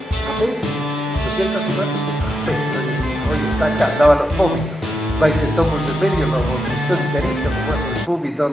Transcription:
Already playing: A4 D5 A5
0.11 A3, kick, ride, tambourine
0.37 muted distorted electric guitar stroke, ride, tambourine
0.63 D3, snare, ride, tambourine
0.90 ride, tambourine
1.15 A3, kick, ride, tambourine
1.41 ride, tambourine
1.66 D3, snare, tambourine
1.94 snare, tambourine
2.07 snare
2.20 A2 A4 C#5 E5, kick, crash
2.46 D3 G#4, ride
2.52 A4
2.73 snare, ride, tambourine
3.00 C3 C5, kick, ride
3.16 A4
3.24 A2, kick, ride
3.31 G4
3.52 kick, ride
3.59 A4
3.79 G3, snare, ride, tambourine
4.05 muted distorted electric guitar stroke, kick, ride
4.30 E3, kick, ride
4.56 muted distorted electric guitar stroke, ride
4.82 A2, snare, ride, tambourine
5.09 kick, ride
5.35 kick, ride
5.62 D#3, kick, ride
5.87 snare, ride, tambourine
6.14 kick, ride
6.39 A2 A4 C#5 E5, kick, ride
6.65 D3 G#4, ride
6.70 A4
6.92 snare, ride, tambourine
7.18 C3 C5, kick, ride
7.37 A4
7.44 A2, kick, ride
7.51 G4
7.71 kick, ride
7.75 A4
7.95 G3, snare, ride, tambourine

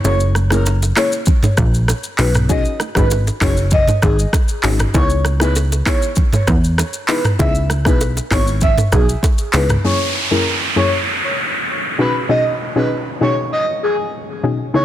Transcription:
0.04 F#1 A#3 C#4 E4 G#4 C#5, low conga, shaker
0.20 shaker
0.35 cross-stick, low bongo, shaker
0.50 A#3 C#4 E4 G#4 A#4, cross-stick, low bongo, shaker
0.66 high bongo, shaker
0.83 high bongo, shaker
0.96 A#3 C#4 E4 G#4 C#5, cross-stick, clap, open hi-hat, shaker
1.12 shaker
1.26 kick, low conga, shaker
1.43 mid tom, high bongo, low bongo, shaker
1.57 A#1, kick, cross-stick, low bongo, low conga, shaker
1.74 shaker
1.88 cross-stick, high bongo, shaker
2.03 shaker
2.18 B1 C#4 D#4 F#4 G#4 B4, clap, open hi-hat
2.35 cross-stick, mid tom, shaker
2.49 C#4 D#4 F#4 G#4 D#5, kick, low conga, shaker
2.65 shaker
2.80 cross-stick, low bongo, shaker
2.95 G#1 C#4 D#4 F#4 G#4 B4, kick, cross-stick, low bongo, shaker
3.11 high bongo, shaker
3.27 high bongo, shaker
3.41 F#1 C#4 D#4 F#4 G#4 C#5, kick, cross-stick, clap, open hi-hat, shaker
3.57 shaker
3.71 D#5, kick, low conga, shaker
3.87 mid tom, high bongo, low bongo, shaker
4.02 G#1 G#4, kick, cross-stick, low bongo, low conga, shaker
4.19 shaker
4.33 kick, cross-stick, high bongo, shaker
4.48 shaker
4.63 G#1 C#4 D#4 F#4 G#4, clap, open hi-hat
4.79 cross-stick, mid tom, shaker
4.94 C#2 B3 D#4 E4 G#4 C#5, kick, low conga, shaker
5.10 shaker
5.25 cross-stick, low bongo, shaker
5.40 B3 D#4 E4 G#4 B4, cross-stick, low bongo, shaker
5.56 high bongo, shaker
5.72 high bongo, shaker
5.86 B3 D#4 E4 G#4 C#5, kick, cross-stick, clap, open hi-hat, shaker
6.02 shaker
6.16 kick, low conga, shaker
6.33 mid tom, high bongo, low bongo, shaker
6.47 E2, kick, cross-stick, low bongo, low conga, shaker
6.64 shaker
6.78 cross-stick, high bongo, shaker
6.93 shaker
7.08 B3 D#4 E4 G#4 B4, clap, open hi-hat
7.25 cross-stick, mid tom, shaker
7.39 C#2 B3 D#4 E4 G#4 E5, kick, low conga, shaker
7.55 shaker
7.70 cross-stick, low bongo, shaker
7.85 B1 B3 D#4 E4 G#4 B4, kick, cross-stick, low bongo, shaker
8.01 high bongo, shaker
8.17 high bongo, shaker
8.31 G#1 B3 D#4 E4 G#4 C#5, kick, cross-stick, clap, open hi-hat, shaker
8.47 shaker
8.61 E5, kick, low conga, shaker
8.78 mid tom, high bongo, low bongo, shaker
8.92 B1 G#4, kick, cross-stick, low bongo, low conga, shaker
9.09 shaker
9.23 kick, high bongo, shaker
9.38 shaker
9.53 C#2 B3 D#4 E4 G#4 B4, clap, open hi-hat, shaker
9.69 cross-stick, mid tom, shaker
9.84 F#2 A#3 C#4 E4 G#4 C#5, downlifter
10.31 F#2 A#3 C#4 E4 G#4 A#4
10.76 F#2 A#3 C#4 E4 G#4 C#5
11.98 B2 C#4 D#4 F#4 G#4 B4
12.29 B2 C#4 D#4 F#4 G#4 D#5
12.75 B2 C#4 D#4 F#4 G#4 B4
13.21 B2 C#4 D#4 F#4 G#4 C#5
13.52 D#5
13.83 G#4
14.43 B2 C#4 D#4 F#4 G#4
14.74 C#3 B3 D#4 E4 G#4 C#5

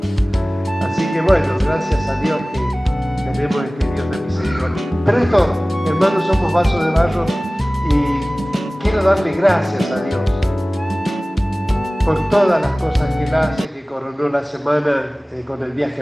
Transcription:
Already playing: F#3 D4 E4 G#4
0.02 G2, snare, open hi-hat
0.18 kick, closed hi-hat
0.33 F#2 F#3 C#4 E4 A4, kick, closed hi-hat, muted conga, low conga
0.65 A5, closed hi-hat, muted conga
0.81 closed hi-hat, high conga
0.97 A3 E4 F#4 C#5, snare, muted conga
1.13 closed hi-hat
1.28 G2, kick, closed hi-hat, high conga
1.44 closed hi-hat
1.60 G1 G3 B3 F#4 A4 A5, kick, closed hi-hat, muted conga, high conga, low conga
1.91 G1, kick, closed hi-hat, muted conga, high conga
2.07 closed hi-hat
2.23 B3 F#4 A4 D5, snare, muted conga
2.39 high conga
2.54 C2 B5, snare, closed hi-hat
2.70 F#5, closed hi-hat
2.85 B1 D3 B3 C#4 A4, kick, closed hi-hat, low conga
3.02 closed hi-hat
3.17 closed hi-hat, high conga
3.33 closed hi-hat, high conga
3.49 A3 D4 F#4 C#5, snare, muted conga
3.66 closed hi-hat
3.80 E2 E3 G#3 D4 F#4, kick, closed hi-hat, muted conga, high conga
3.97 snare, closed hi-hat
4.13 closed hi-hat, muted conga, high conga, low conga
4.29 F#2
4.43 D2, closed hi-hat, high conga
4.60 E2, closed hi-hat
4.75 B3 C#4 F#4 G#4 D5, muted fingered electric bass stroke, snare, muted conga
4.91 E2 D4 G#4, high conga
5.07 E3, mid tom, muted conga
5.23 B3 E4, floor tom
5.38 F#2 E3 A3 C#4 F#4, kick, closed hi-hat, muted conga, low conga, shaker
5.54 shaker
5.70 C#6, closed hi-hat, muted conga
5.85 closed hi-hat, high conga, shaker
6.01 A3 E4 F#4 C#5 A5, snare, closed hi-hat, shaker
6.18 shaker
6.33 G2, kick, closed hi-hat, high conga, shaker
6.49 closed hi-hat, shaker
6.64 G1 G3 A3 B3 G4 G5, kick, closed hi-hat, high conga, low conga, shaker
6.80 muted fingered electric bass stroke, closed hi-hat, shaker
6.96 G1 F#5, kick, closed hi-hat, muted conga, high conga, shaker
7.12 closed hi-hat, shaker
7.27 B3 F#4 A4 D5 A5, snare, closed hi-hat, muted conga, shaker
7.44 high conga, shaker
7.59 C2 B5, snare, closed hi-hat, muted conga
7.74 closed hi-hat, shaker
7.90 B1 D3 B3 C#4 A4, kick, closed hi-hat, muted conga, low conga, shaker
8.06 shaker
8.22 closed hi-hat, muted conga
8.37 closed hi-hat, high conga, shaker
8.53 A3 D4 F#4 C#5, snare, closed hi-hat, muted conga, shaker
8.70 shaker
8.84 E2 F#3 D4 E4 G4, kick, closed hi-hat, muted conga, high conga, shaker
8.93 G#4
9.01 closed hi-hat, shaker
9.16 closed hi-hat, high conga, low conga, shaker
9.33 muted fingered electric bass stroke, closed hi-hat, shaker
9.48 G#2, closed hi-hat, muted conga, high conga, shaker
9.64 C#5 F#5, closed hi-hat, shaker
9.79 B3 F#4 G#4 B4 D5 E5, snare, closed hi-hat, muted conga, shaker
9.96 G#4 D5, closed hi-hat, high conga, shaker
10.11 G2 F#4 B4, closed hi-hat
10.26 D4 G#4, kick, closed hi-hat, shaker
10.42 F#2 F#3 C#4 E4 A4, kick, closed hi-hat, muted conga, low conga, shaker
10.58 closed hi-hat, shaker
10.73 A5, closed hi-hat, muted conga
10.90 closed hi-hat, high conga, shaker
11.05 A3 E4 F#4 C#5, snare, closed hi-hat, shaker
11.22 shaker
11.37 G2 A5, kick, closed hi-hat, muted conga, high conga, shaker
11.53 closed hi-hat, shaker
11.68 G1 G3 A#3 F#4 A4, kick, closed hi-hat, muted conga, high conga, low conga, shaker
11.76 B3
11.84 closed hi-hat, shaker
12.00 G1, kick, closed hi-hat, high conga, shaker
12.16 closed hi-hat, shaker
12.31 B3 F#4 A4 D5, snare, closed hi-hat, muted conga, shaker
12.48 high conga, shaker
12.63 C2 B5, closed hi-hat, muted conga
12.79 F#5, closed hi-hat, shaker
12.95 B1 C#3 B3 C#4 A4, kick, closed hi-hat, muted conga, low conga, shaker
13.02 D3
13.11 closed hi-hat, shaker
13.26 closed hi-hat
13.42 closed hi-hat, high conga, shaker
13.58 A3 D4 F#4 C#5, snare, closed hi-hat, shaker

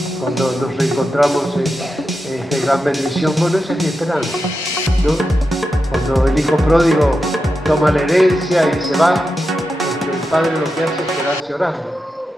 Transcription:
Already playing: F#3 F#4
0.27 D4
0.37 F#3, open hi-hat
0.80 E3, open hi-hat
0.91 F#4
1.01 F#3
1.23 open hi-hat
1.34 F#4
1.44 F#3
1.56 F#3
1.66 E3, open hi-hat
1.98 D4
2.09 F#3, open hi-hat
2.51 E3, open hi-hat
2.63 F#4
2.73 F#3
2.94 open hi-hat
3.06 F#4
3.16 F#3
3.27 F#3, open hi-hat
3.37 E3, open hi-hat
3.70 D4
3.80 F#3, open hi-hat
4.01 reverse cymbal
4.23 E3, open hi-hat
4.34 F#4
4.44 F#3
4.66 open hi-hat
4.77 F#4
4.87 F#3 C#4 F#4, kick, closed hi-hat, riser
4.98 F#3, closed hi-hat
5.08 E3, open hi-hat
5.20 F#3 C#4 F#4, cross-stick, closed hi-hat
5.30 kick, closed hi-hat
5.41 D4, closed hi-hat
5.51 F#3 C#4 F#4, open hi-hat
5.63 cross-stick, closed hi-hat
5.73 F#3 C#4 F#4, kick, closed hi-hat
5.84 closed hi-hat
5.94 E3 F#3 C#4 F#4, kick, cross-stick, open hi-hat
6.05 F#4, closed hi-hat
6.16 F#3, kick, closed hi-hat
6.27 F#3 C#4 F#4, closed hi-hat
6.37 open hi-hat
6.48 F#4, cross-stick
6.58 F#3 C#4 F#4, kick, closed hi-hat
6.70 F#3, closed hi-hat
6.80 E3, open hi-hat
6.91 F#3 C#4 F#4, cross-stick, closed hi-hat
7.01 kick, closed hi-hat
7.13 D4, closed hi-hat
7.23 F#3 C#4 F#4, open hi-hat
7.34 cross-stick
7.44 F#3 C#4 F#4, kick, closed hi-hat
7.56 closed hi-hat
7.66 E3 F#3 C#4 F#4, kick, cross-stick, open hi-hat
7.77 F#4, closed hi-hat
7.87 F#3, kick, closed hi-hat
7.98 F#3 C#4 F#4, closed hi-hat
8.08 open hi-hat
8.20 F#4, cross-stick, closed hi-hat
8.30 F#3 C#4 F#4, kick, closed hi-hat
8.41 F#3, closed hi-hat
8.51 E3, open hi-hat
8.63 F#3 C#4 F#4, closed hi-hat
8.73 kick, closed hi-hat
8.84 C#4, closed hi-hat
8.94 F#3 C#4 F#4, open hi-hat
9.06 closed hi-hat
9.16 F#3 C#4 F#4, kick, closed hi-hat
9.27 F#3, closed hi-hat
9.37 E3, open hi-hat
9.48 F#3 C#4 F#4, closed hi-hat
9.59 kick, closed hi-hat
9.70 C#4, closed hi-hat
9.80 F#3 C#4 F#4, open hi-hat
9.91 closed hi-hat
10.01 F#3 C#4 F#4, kick, closed hi-hat
10.13 F#3, open hi-hat
10.23 E3, kick, open hi-hat
10.34 F#3 C#4 F#4, closed hi-hat
10.44 F#3 C#4 F#4, kick, closed hi-hat
10.56 F#3, closed hi-hat
10.66 E3, kick, open hi-hat
10.77 F#3 C#4 F#4, closed hi-hat
10.87 F#3 C#4 F#4, kick, closed hi-hat, reverse cymbal
10.98 F#3, kick, closed hi-hat
11.08 F#3 C#4 F#4, kick, open hi-hat
11.20 F#3, kick, closed hi-hat

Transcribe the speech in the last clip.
cuando nos reencontramos es este, gran bendición. Bueno, esa es mi esperanza, ¿no? Cuando el hijo pródigo toma la herencia y se va, este, el padre lo que hace es quedarse orando.